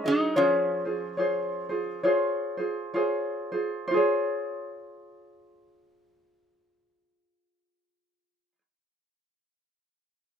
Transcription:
0.04 0.34 F#3 medium
0.04 0.36 D#4 soft
0.04 0.38 D#4 loud
0.04 0.36 G#4 medium
0.04 0.35 D#5 medium
0.36 2.00 F3 medium
0.36 2.01 C#4 loud
0.36 0.85 F4 medium
0.36 0.85 G#4 medium
0.36 0.84 C5 medium
0.36 0.85 C#5 medium
0.85 1.17 F4 soft
0.85 1.17 G#4 soft
0.85 1.17 C5 soft
1.17 1.70 F4 medium
1.17 1.69 G#4 medium
1.17 1.68 C5 medium
1.17 1.69 C#5 medium
1.69 2.03 F4 soft
1.69 2.03 G#4 medium
1.69 2.03 C5 medium
2.03 2.58 F4 medium
2.03 2.57 G#4 medium
2.03 2.56 C5 medium
2.03 2.58 C#5 medium
2.57 2.93 F4 soft
2.57 2.94 G#4 medium
2.57 2.94 C5 medium
2.94 3.52 F4 medium
2.94 3.51 G#4 medium
2.94 3.51 C5 medium
2.94 3.52 C#5 medium
3.52 3.90 F4 soft
3.52 3.90 G#4 soft
3.52 3.86 C5 medium
3.88 8.55 F4 medium
3.88 8.52 C5 medium
3.94 8.58 G#4 medium
3.94 8.61 C#5 medium

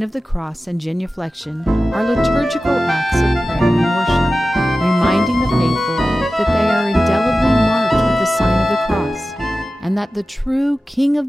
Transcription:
1.66 1.86 A1 medium
1.66 1.87 A2 medium
1.66 1.86 C3 medium
1.66 1.87 E3 medium
1.66 1.87 A3 soft
1.66 1.87 A3 medium
1.66 1.87 C4 soft
1.66 1.87 E4 medium
1.66 2.60 E5 medium
1.92 2.14 C5 medium
2.14 2.36 E1 medium
2.14 2.36 E2 medium
2.14 2.36 C3 medium
2.14 2.36 E3 medium
2.14 2.35 A3 medium
2.14 2.36 A3 medium
2.14 2.36 C4 medium
2.14 2.35 E4 medium
2.14 2.36 E4 medium
2.14 2.39 E5 medium
2.42 2.52 D5 medium
2.52 2.57 E5 medium
2.63 2.84 F2 medium
2.63 2.84 C3 medium
2.63 2.85 F3 medium
2.63 2.84 A3 medium
2.63 2.85 A3 soft
2.63 2.84 C4 medium
2.63 2.84 F4 medium
2.63 2.85 F4 medium
2.63 2.89 F5 medium
2.63 3.60 A5 medium
2.88 3.33 G5 medium
3.11 3.32 C2 medium
3.11 3.33 C2 medium
3.11 3.33 C3 medium
3.11 3.33 F3 medium
3.11 3.32 A3 medium
3.11 3.33 A3 medium
3.11 3.32 C4 soft
3.11 3.32 F4 medium
3.11 3.33 F4 medium
3.35 3.41 F5 medium
3.42 3.47 G1 soft
3.42 3.48 G1 soft
3.48 3.53 G#1 soft
3.48 3.54 G#1 medium
3.48 3.53 E5 medium
3.54 3.60 A1 medium
3.59 3.80 A#1 medium
3.59 3.80 A#2 medium
3.59 3.80 D3 medium
3.59 3.80 F3 medium
3.59 3.80 A#3 medium
3.59 3.80 D4 medium
3.59 3.80 F4 medium
3.59 3.68 D5 medium
3.59 4.54 A#5 medium
3.77 3.84 G5 medium
3.83 4.28 F5 medium
4.07 4.28 F1 medium
4.07 4.27 F2 medium
4.07 4.28 D3 medium
4.07 4.27 F3 medium
4.07 4.27 A#3 medium
4.07 4.28 A#3 medium
4.07 4.28 D4 medium
4.07 4.28 F4 medium
4.31 4.75 G5 medium
4.55 4.75 C2 medium
4.55 4.75 C3 medium
4.55 4.75 D3 medium
4.55 4.75 G3 medium
4.55 4.75 C4 medium
4.55 4.75 D4 medium
4.55 4.75 E4 medium
4.55 5.51 C6 medium
4.80 5.24 E5 medium
5.02 5.23 G1 medium
5.02 5.22 G2 medium
5.02 5.22 D3 medium
5.02 5.23 G3 medium
5.02 5.22 C4 medium
5.02 5.23 D4 medium
5.02 5.23 E4 medium
5.33 5.38 G#1 soft
5.33 5.39 G#1 soft
5.39 5.44 A1 medium
5.39 5.45 A1 medium
5.44 5.50 A#1 medium
5.49 5.70 B1 medium
5.49 5.71 B1 medium
5.49 5.71 B2 medium
5.49 5.71 D#3 medium
5.49 5.70 A3 medium
5.49 5.71 A3 soft
5.49 5.70 B3 medium
5.49 5.71 B3 medium
5.49 5.70 D#4 medium
5.49 5.71 F#4 medium
5.49 5.99 C#6 medium
5.75 5.99 B4 medium
5.97 6.18 F#1 medium
5.97 6.19 F#1 medium
5.97 6.19 F#2 medium
5.97 6.19 D#3 medium
5.97 6.18 A3 medium
5.97 6.19 A3 medium
5.97 6.18 B3 medium
5.97 6.19 B3 medium
5.97 6.18 D#4 medium
5.97 6.19 F#4 medium
5.97 6.20 D#5 medium
5.97 6.46 B5 medium
6.21 6.27 C#5 medium
6.32 6.71 E5 medium
6.46 6.67 E2 medium
6.46 6.68 E2 medium
6.46 6.67 E3 medium
6.46 6.66 A3 medium
6.46 6.68 A3 medium
6.46 6.66 B3 medium
6.46 6.67 B3 medium
6.46 6.66 E4 medium
6.46 6.68 A4 medium
6.46 6.96 A5 medium
6.68 6.80 F5 medium
6.93 7.15 E2 medium
6.93 7.15 E3 medium
6.93 7.15 G#3 medium
6.93 7.15 B3 medium
6.93 7.15 E4 medium
6.93 7.15 G#4 medium
6.93 8.85 E5 medium
6.93 7.43 G#5 medium
7.25 7.31 F#1 soft
7.31 7.37 G1 medium
7.37 7.43 G#1 medium
7.42 7.64 A1 medium
7.42 7.64 A2 medium
7.42 7.63 E3 medium
7.42 7.64 A3 medium
7.42 7.63 C4 soft
7.42 7.64 C4 medium
7.42 7.64 E4 medium
7.42 7.64 A4 medium
7.42 7.92 A5 medium
7.90 8.12 E1 medium
7.90 8.12 E2 medium
7.90 8.12 E3 medium
7.90 8.12 A3 medium
7.90 8.12 C4 medium
7.90 8.12 E4 medium
7.90 8.12 A4 medium
7.90 8.38 B5 medium
8.39 8.61 A1 medium
8.39 8.61 A2 medium
8.39 8.61 E3 medium
8.39 8.61 A3 medium
8.39 8.61 C4 soft
8.39 8.61 C4 medium
8.39 8.61 E4 medium
8.39 8.61 A4 medium
8.39 8.91 A5 medium
8.89 9.10 E2 medium
8.89 9.11 E2 medium
8.89 9.11 E3 medium
8.89 9.10 G#3 medium
8.89 9.11 B3 medium
8.89 9.10 D4 medium
8.89 9.11 D4 medium
8.89 9.11 E4 medium
8.89 9.10 G#4 medium
8.89 9.38 G#5 medium
9.38 9.59 A1 soft
9.38 9.59 A3 soft
9.38 9.59 C4 soft
9.38 9.59 E4 soft
9.38 9.60 A4 soft
9.38 9.62 A5 medium
9.38 9.61 C6 medium

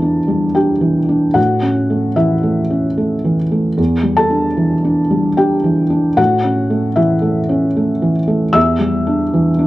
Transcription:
0.00 1.33 E2 soft
0.00 0.19 E3 soft
0.00 0.28 G3 soft
0.00 0.02 D4 soft
0.00 0.45 D4 soft
0.00 0.52 A4 soft
0.00 0.56 A5 medium
0.28 0.72 G3 soft
0.55 0.99 D4 soft
0.55 1.33 G4 soft
0.55 1.36 G5 soft
0.81 1.25 E3 soft
1.09 1.36 D4 soft
1.34 3.73 A2 soft
1.34 2.13 F#4 medium
1.34 2.17 F#5 medium
1.62 2.06 C#4 soft
1.90 2.34 A3 soft
2.16 2.60 E3 soft
2.16 3.34 E4 soft
2.16 3.38 E5 medium
2.43 2.87 A3 soft
2.70 3.14 C#4 soft
2.98 3.41 A3 soft
3.24 3.67 E3 soft
3.51 3.78 A3 soft
3.77 6.14 E2 soft
4.03 4.47 G3 soft
4.16 5.35 A4 medium
4.16 5.38 A5 medium
4.30 4.74 D4 soft
4.57 5.01 E3 soft
4.84 5.28 D4 soft
5.10 5.54 G3 soft
5.37 5.81 D4 soft
5.37 6.14 G4 soft
5.37 6.17 G5 medium
5.64 6.07 E3 soft
5.90 6.17 D4 soft
6.17 8.51 A2 soft
6.17 6.93 F#4 medium
6.17 6.97 F#5 medium
6.44 6.86 C#4 soft
6.70 7.13 A3 soft
6.96 7.39 E3 soft
6.96 8.12 E4 soft
6.96 8.15 E5 medium
7.22 7.65 A3 soft
7.49 7.92 C#4 soft
7.77 8.19 A3 soft
8.02 8.44 E3 soft
8.28 8.55 A3 soft
8.53 9.67 E2 soft
8.53 9.67 E5 medium
8.53 9.67 E6 medium
8.79 9.23 G3 soft
9.06 9.49 D4 soft
9.34 9.67 E3 soft
9.59 9.67 D4 soft

